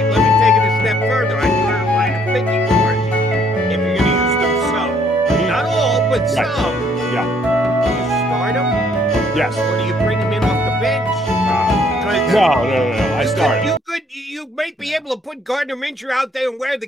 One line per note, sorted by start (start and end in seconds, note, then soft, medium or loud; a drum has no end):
0.00 1.38 A2 medium
0.00 0.14 C#4 medium
0.00 0.11 E4 medium
0.00 0.12 A4 medium
0.00 0.13 A4 medium
0.00 0.15 C#5 loud
0.11 1.36 C#4 medium
0.11 1.37 E4 medium
0.11 1.37 A4 medium
0.11 0.97 A4 medium
0.15 0.98 C#4 medium
0.15 0.56 A5 loud
0.15 frame drum medium
0.59 1.03 F#5 loud
0.80 frame drum medium
1.00 1.41 C#4 medium
1.00 1.22 A4 medium
1.00 1.21 E5 loud
1.21 1.42 G#4 medium
1.21 1.42 D5 loud
1.39 2.66 A2 medium
1.39 2.64 C#4 medium
1.39 1.98 C#4 medium
1.39 2.65 F#4 medium
1.39 2.65 A4 medium
1.39 1.66 A5 loud
1.43 2.68 A2 medium
1.43 1.99 F#4 medium
1.43 frame drum medium
1.64 1.69 G#5 loud
1.68 1.85 F#5 loud
1.85 2.07 G#5 loud
2.05 2.26 E5 loud
2.05 2.09 F#5 medium
2.05 frame drum medium
2.25 2.66 C#4 medium
2.25 2.70 F#4 medium
2.25 2.33 F#5 loud
2.46 2.68 E5 loud
2.66 3.56 A2 medium
2.66 3.52 A2 medium
2.66 3.93 C#4 medium
2.66 3.96 C#4 medium
2.66 3.94 E4 medium
2.66 3.94 A4 medium
2.66 3.98 A4 medium
2.66 2.92 A5 loud
2.71 frame drum medium
3.11 3.33 F#5 loud
3.31 3.54 E5 medium
3.31 frame drum soft
3.55 3.98 F#2 medium
3.55 3.95 F#2 medium
3.55 3.76 D5 loud
3.77 3.97 C#5 medium
3.96 5.06 E2 medium
3.96 5.05 E2 medium
3.96 4.38 B3 soft
3.96 4.41 B3 medium
3.96 4.39 E4 medium
3.96 4.40 G#4 soft
3.96 4.41 G#4 medium
3.96 4.44 F#5 loud
3.96 frame drum medium
4.39 5.24 B3 medium
4.39 4.62 B3 medium
4.39 5.25 E4 medium
4.39 5.26 G#4 medium
4.39 4.85 G#4 medium
4.43 4.86 E5 medium
4.62 4.86 D4 medium
4.62 frame drum medium
4.85 5.08 C#4 medium
4.85 5.31 D5 loud
5.07 5.27 B3 medium
5.26 6.53 A2 medium
5.26 6.54 A2 soft
5.26 5.68 C#4 soft
5.26 5.68 C#4 medium
5.26 5.69 E4 soft
5.26 5.68 A4 medium
5.26 5.70 A4 soft
5.26 5.50 E5 medium
5.30 frame drum medium
5.51 5.72 F#5 medium
5.69 6.53 C#4 soft
5.69 6.55 C#4 medium
5.69 6.54 E4 soft
5.69 6.54 A4 soft
5.73 6.59 A4 medium
5.73 6.17 E5 medium
5.93 frame drum soft
6.15 6.36 D5 medium
6.15 frame drum soft
6.36 6.58 C#5 medium
6.36 frame drum soft
6.54 7.83 B2 medium
6.54 7.82 B2 soft
6.54 6.94 B3 soft
6.54 6.96 D4 soft
6.54 6.99 D4 medium
6.54 6.97 F#4 soft
6.54 6.62 G#4 medium
6.54 6.79 B4 medium
6.54 frame drum medium
6.61 7.00 F#4 medium
6.80 7.02 A4 medium
6.95 7.80 B3 soft
6.95 7.82 D4 soft
6.95 7.82 F#4 soft
6.99 7.87 D4 medium
6.99 7.88 F#4 medium
6.99 7.24 B4 medium
7.23 frame drum soft
7.43 7.88 E5 medium
7.43 frame drum soft
7.65 frame drum soft
7.81 8.72 B2 medium
7.81 9.08 B3 soft
7.81 9.09 E4 soft
7.81 9.10 G#4 soft
7.85 8.67 B2 medium
7.85 8.70 E4 medium
7.85 8.70 G#4 medium
7.85 8.08 F#5 medium
7.85 frame drum medium
8.08 8.29 G#5 medium
8.30 8.73 F#5 medium
8.50 frame drum soft
8.70 9.10 G#2 medium
8.70 9.15 G#2 medium
8.70 9.02 E4 medium
8.70 9.13 G#4 medium
8.70 8.93 E5 loud
8.70 frame drum soft
8.93 9.14 D5 medium
8.93 frame drum soft
9.09 11.22 A2 medium
9.09 9.52 C#4 soft
9.09 9.53 E4 soft
9.09 9.54 A4 medium
9.13 11.28 A2 medium
9.13 9.56 E4 medium
9.13 9.56 A4 medium
9.13 9.34 C#5 loud
9.13 frame drum medium
9.35 9.41 B4 medium
9.53 11.21 C#4 medium
9.53 11.21 E4 medium
9.53 11.22 A4 medium
9.57 9.98 E4 medium
9.57 9.98 A4 medium
9.57 10.01 C#5 loud
9.79 frame drum soft
9.99 10.82 E4 medium
9.99 10.83 A4 medium
9.99 10.21 E5 medium
9.99 frame drum medium
10.22 frame drum medium
10.42 10.85 F#5 loud
10.42 frame drum medium
10.84 11.26 E4 medium
10.84 11.26 A4 medium
10.84 11.05 E5 medium
11.06 11.12 B5 loud
11.06 frame drum soft
11.23 11.69 F#2 medium
11.23 11.65 F#2 medium
11.23 11.66 C#4 medium
11.23 11.66 E4 medium
11.23 11.68 E4 medium
11.23 11.68 A4 medium
11.23 11.71 A5 medium
11.27 11.70 A4 medium
11.27 frame drum soft
11.49 frame drum soft
11.67 12.53 E2 medium
11.67 12.51 E2 medium
11.67 12.07 B3 medium
11.67 12.08 E4 soft
11.67 12.10 E4 medium
11.67 12.09 G#4 soft
11.67 11.74 A4 medium
11.67 11.93 G#5 loud
11.67 frame drum medium
11.73 12.12 G#4 medium
11.92 12.11 F#5 medium
12.08 12.92 B3 medium
12.08 12.93 E4 medium
12.08 12.55 E4 medium
12.08 12.94 G#4 medium
12.08 12.75 E5 medium
12.14 12.69 G#4 medium
12.34 frame drum soft
12.53 12.99 G#2 medium
12.53 12.93 G#2 medium
12.53 12.95 D4 medium
12.53 frame drum soft
12.77 frame drum medium
12.93 13.34 C#4 soft
12.93 13.38 C#4 medium
12.93 13.36 E4 soft
12.93 13.36 A4 soft
12.97 13.77 A2 soft
12.97 13.77 A2 medium
12.97 13.37 A4 medium
12.97 13.19 C#5 medium
12.97 frame drum medium
13.17 13.39 D5 medium
13.36 13.77 C#4 soft
13.36 13.77 C#4 medium
13.36 13.77 E4 soft
13.36 13.77 A4 soft
13.36 13.77 E5 medium
13.41 13.77 A4 medium
13.62 frame drum soft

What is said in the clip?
it. Let me take it a step further on your line of thinking, Farzy. If you're going to use them, some, Mhm. not all, but Right. some. Yeah. Do you start them Yes. or do you bring him in off the bench? Oh no. No, no, no, no. I start could, him. You could, you might be able to put Gardner Minshew out there and wear the